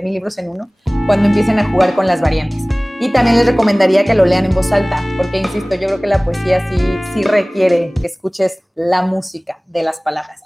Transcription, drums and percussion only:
0.87 kick, closed hi-hat
1.33 closed hi-hat
1.60 closed hi-hat
1.81 cross-stick, closed hi-hat
2.07 closed hi-hat
2.25 kick, closed hi-hat
2.51 closed hi-hat
2.70 kick, closed hi-hat
3.16 closed hi-hat
3.43 closed hi-hat
3.59 cross-stick, closed hi-hat
4.06 closed hi-hat
4.33 closed hi-hat
4.51 kick, closed hi-hat
4.97 closed hi-hat
5.23 closed hi-hat
5.44 cross-stick, closed hi-hat
5.71 closed hi-hat
5.88 closed hi-hat
6.14 kick, closed hi-hat
6.34 closed hi-hat
6.77 kick, closed hi-hat
7.06 closed hi-hat
7.23 cross-stick, closed hi-hat
7.69 closed hi-hat
7.96 kick, closed hi-hat

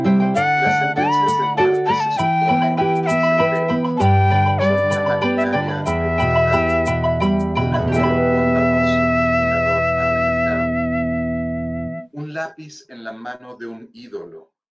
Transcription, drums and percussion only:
0.36 shaker
1.13 shaker
1.29 shaker
1.74 shaker
2.19 shaker
2.96 shaker
3.09 shaker
3.55 shaker
4.01 shaker
4.77 shaker
4.92 shaker
5.40 shaker
5.87 shaker
6.20 shaker
6.53 shaker
6.69 shaker
6.86 shaker
7.22 shaker
7.40 shaker
7.94 shaker

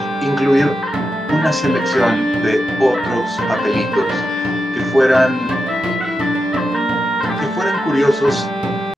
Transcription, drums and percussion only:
0.59 frame drum
0.76 frame drum
0.94 frame drum
1.12 frame drum
1.29 frame drum
1.47 frame drum
1.64 frame drum
1.98 frame drum
2.16 frame drum
2.34 frame drum
2.51 frame drum
2.68 frame drum
3.03 frame drum
3.21 frame drum
3.39 frame drum
3.57 frame drum
3.74 frame drum
4.09 frame drum
4.45 frame drum
4.79 frame drum
4.97 frame drum
5.14 frame drum
5.32 frame drum
5.49 frame drum
5.66 frame drum
5.84 frame drum
6.19 frame drum
6.37 frame drum
6.54 frame drum
6.72 frame drum
6.89 frame drum
7.23 frame drum
7.42 frame drum
7.76 frame drum
8.28 frame drum
8.63 frame drum
8.80 frame drum

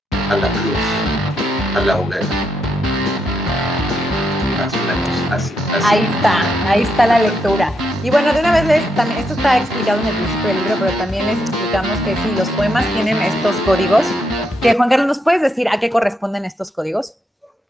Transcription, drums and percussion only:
0.12 kick, crash
0.43 kick
0.54 snare, tambourine, crash
0.75 kick
0.96 crash
1.06 kick
1.29 snare
1.38 snare, tambourine, crash
1.59 kick
1.80 kick, crash
2.22 snare, tambourine, crash
2.32 kick
2.63 kick, crash
2.84 kick
3.05 snare, tambourine, crash
3.27 kick
3.47 kick, crash
3.79 kick
3.89 snare, tambourine, crash
4.10 kick
4.32 crash
4.42 kick
4.73 snare, tambourine, crash
4.95 kick
5.17 snare
5.38 snare
5.58 high tom, tambourine
5.79 high tom
6.00 mid tom
6.11 mid tom
6.20 mid tom
6.31 mid tom
6.41 mid tom, tambourine
6.52 floor tom
6.62 floor tom
6.72 floor tom
6.84 kick, open hi-hat, tambourine
7.05 open hi-hat
7.17 tambourine
7.25 snare, open hi-hat, tambourine
7.47 kick, open hi-hat, tambourine
7.59 tambourine
7.68 kick, open hi-hat
7.82 tambourine
7.90 open hi-hat, tambourine
8.11 snare, open hi-hat, tambourine
8.32 kick, open hi-hat, tambourine
8.45 tambourine
8.53 kick, open hi-hat, tambourine
8.75 open hi-hat
8.96 snare, open hi-hat, tambourine
9.17 kick, snare, open hi-hat, tambourine
9.29 tambourine
9.39 kick, open hi-hat
9.51 tambourine
9.60 open hi-hat, tambourine
9.81 snare, open hi-hat, tambourine
9.93 tambourine
10.03 kick, open hi-hat, tambourine
10.24 kick, open hi-hat, tambourine
10.46 open hi-hat
10.57 tambourine
10.67 snare, open hi-hat, tambourine
10.88 kick, snare, open hi-hat, tambourine
10.98 tambourine
11.09 kick, open hi-hat
11.20 tambourine
11.31 open hi-hat, tambourine
11.52 snare, open hi-hat, tambourine
11.73 kick, open hi-hat
11.85 tambourine
11.95 kick, open hi-hat, tambourine
12.05 tambourine
12.15 kick, open hi-hat, tambourine
12.25 tambourine
12.36 snare, open hi-hat, tambourine
12.58 kick, open hi-hat, tambourine
12.69 tambourine
12.80 kick, snare, tambourine
12.91 tambourine
13.02 snare, tambourine
13.14 tambourine
13.23 snare, tambourine
13.35 snare
13.43 snare, tambourine
13.55 snare, tambourine
13.66 kick, open hi-hat, tambourine
13.87 open hi-hat
13.99 tambourine
14.09 snare, open hi-hat, tambourine
14.30 kick, open hi-hat, tambourine
14.43 tambourine
14.51 kick, open hi-hat
14.64 tambourine

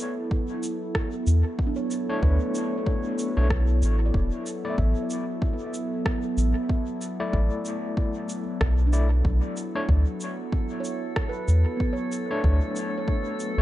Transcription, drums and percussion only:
0.31 kick
0.63 shaker
0.95 kick, cross-stick
1.27 shaker
1.59 kick
1.91 shaker
2.23 kick
2.55 shaker
2.86 kick
3.19 shaker
3.50 kick, cross-stick
3.82 shaker
4.14 kick
4.46 shaker
4.78 kick
5.10 shaker
5.42 kick
5.74 shaker
6.06 kick, cross-stick
6.38 shaker
6.69 kick
7.01 shaker
7.33 kick
7.65 shaker
7.97 kick
8.29 shaker
8.61 kick, cross-stick
8.93 shaker
9.25 kick
9.57 shaker
9.89 kick
10.20 shaker
10.52 kick
10.84 shaker
11.16 kick, cross-stick
11.48 shaker
11.80 kick
12.12 shaker
12.44 kick
12.76 shaker
13.08 kick
13.40 shaker

